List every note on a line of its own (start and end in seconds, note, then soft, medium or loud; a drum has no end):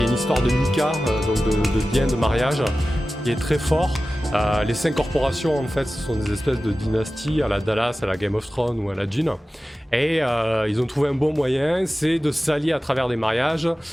0.00 1.89 G3 loud
0.00 2.19 G3 medium
0.00 1.89 F4 medium
0.00 2.19 F4 medium
0.00 0.49 A4 loud
0.00 1.90 A4 medium
0.00 2.20 A4 medium
0.00 1.91 B4 loud
0.00 2.20 B4 medium
0.00 2.23 D6 medium
0.07 closed hi-hat soft
0.07 shaker soft
0.20 muted conga medium
0.20 shaker medium
0.36 0.66 G1 loud
0.36 finger snap medium
0.36 closed hi-hat soft
0.36 low conga medium
0.36 shaker soft
0.49 1.06 B4 loud
0.49 kick loud
0.49 closed hi-hat medium
0.49 shaker soft
0.64 0.73 G2 loud
0.64 closed hi-hat soft
0.64 high conga medium
0.64 shaker soft
0.77 muted conga medium
0.77 shaker medium
0.94 closed hi-hat soft
0.94 shaker soft
1.06 1.89 A4 medium
1.06 kick loud
1.06 closed hi-hat medium
1.06 shaker soft
1.22 closed hi-hat soft
1.22 low conga medium
1.22 shaker soft
1.35 1.86 D1 loud
1.35 high conga medium
1.35 shaker medium
1.52 closed hi-hat soft
1.52 shaker soft
1.64 finger snap medium
1.64 kick loud
1.64 closed hi-hat medium
1.64 shaker soft
1.80 closed hi-hat soft
1.80 shaker soft
1.92 2.13 F1 loud
1.92 2.10 G3 medium
1.92 2.10 F4 medium
1.92 2.11 A4 medium
1.92 2.11 B4 medium
1.92 muted conga soft
1.92 shaker medium
2.09 closed hi-hat soft
2.09 muted conga medium
2.09 high conga medium
2.09 shaker soft
2.19 2.32 D2 loud
2.19 4.19 D3 medium
2.19 4.50 D3 medium
2.19 4.20 C4 medium
2.19 9.10 C4 medium
2.19 4.50 F4 loud
2.19 4.21 F4 medium
2.19 4.51 E5 medium
2.19 11.46 G6 medium
2.19 kick loud
2.19 shaker soft
2.24 4.22 E5 medium
2.38 shaker soft
2.51 shaker medium
2.66 2.97 D2 medium
2.66 finger snap medium
2.66 low conga medium
2.66 shaker soft
2.80 kick medium
2.80 shaker soft
2.96 3.04 D1 loud
2.96 high conga medium
3.09 shaker medium
3.25 shaker soft
3.37 kick loud
3.37 shaker soft
3.53 low conga medium
3.53 shaker soft
3.67 3.77 D2 loud
3.67 high conga medium
3.67 shaker medium
3.82 4.31 C2 medium
3.82 shaker soft
3.95 finger snap medium
3.95 kick medium
3.95 shaker soft
4.23 4.49 D3 medium
4.23 4.49 C4 medium
4.23 4.50 F4 medium
4.23 4.50 E5 loud
4.23 shaker medium
4.39 4.48 C2 medium
4.39 high conga medium
4.39 shaker soft
4.51 4.63 F1 loud
4.51 6.50 F3 medium
4.51 6.81 F3 medium
4.51 6.51 C4 medium
4.51 6.81 E4 medium
4.51 6.81 A4 medium
4.51 6.52 A4 medium
4.51 kick loud
4.51 shaker soft
4.55 6.53 E5 loud
4.69 shaker soft
4.82 shaker medium
4.98 5.27 F1 medium
4.98 finger snap medium
4.98 low conga medium
4.98 shaker soft
5.10 kick loud
5.10 shaker soft
5.26 5.35 F2 loud
5.26 high conga medium
5.40 shaker medium
5.56 shaker soft
5.68 kick loud
5.68 shaker soft
5.84 low conga medium
5.84 shaker soft
5.97 6.07 F1 medium
5.97 high conga medium
5.97 shaker medium
6.13 6.62 C2 medium
6.13 shaker soft
6.26 finger snap medium
6.26 kick loud
6.26 shaker soft
6.42 shaker soft
6.54 6.71 F3 medium
6.54 6.72 C4 medium
6.54 6.72 A4 medium
6.54 6.72 E5 medium
6.54 shaker medium
6.70 6.79 C2 medium
6.70 high conga medium
6.70 shaker soft
6.81 6.94 A1 medium
6.81 8.81 A3 medium
6.81 9.12 A3 medium
6.81 8.82 G4 medium
6.81 9.12 G4 medium
6.81 8.83 C5 medium
6.81 kick loud
6.81 shaker soft
6.86 8.83 D5 medium
7.00 shaker soft
7.13 shaker medium
7.28 7.59 A1 medium
7.28 finger snap medium
7.28 low conga medium
7.28 shaker soft
7.41 kick medium
7.41 shaker soft
7.57 7.66 A2 medium
7.57 high conga medium
7.71 shaker medium
7.87 shaker soft
7.99 kick loud
7.99 shaker soft
8.15 low conga medium
8.15 shaker soft
8.28 8.38 A1 medium
8.28 high conga medium
8.28 shaker medium
8.44 8.92 G1 medium
8.44 shaker soft
8.57 finger snap medium
8.57 kick loud
8.57 shaker soft
8.84 9.11 A3 medium
8.84 9.11 G4 medium
8.84 9.11 B4 medium
8.84 9.11 C5 medium
8.84 9.12 D5 loud
8.84 shaker medium
9.01 9.10 G1 medium
9.01 high conga loud
9.01 shaker soft
9.12 9.24 G1 medium
9.12 11.12 G3 medium
9.12 11.43 G3 medium
9.12 11.13 F4 medium
9.12 11.43 F4 medium
9.12 11.13 A4 medium
9.12 11.43 A4 medium
9.12 11.43 B4 medium
9.12 kick medium
9.12 shaker soft
9.16 11.14 B4 medium
9.31 shaker soft
9.44 shaker medium
9.59 9.89 G1 loud
9.59 finger snap medium
9.59 low conga medium
9.59 shaker soft
9.72 kick medium
9.88 9.96 G2 medium
9.88 high conga medium
10.02 shaker medium
10.30 kick loud
10.45 low conga medium
10.59 11.09 D1 medium
10.59 high conga medium
10.87 finger snap medium
10.87 kick medium
11.16 11.36 F1 medium
11.32 high conga medium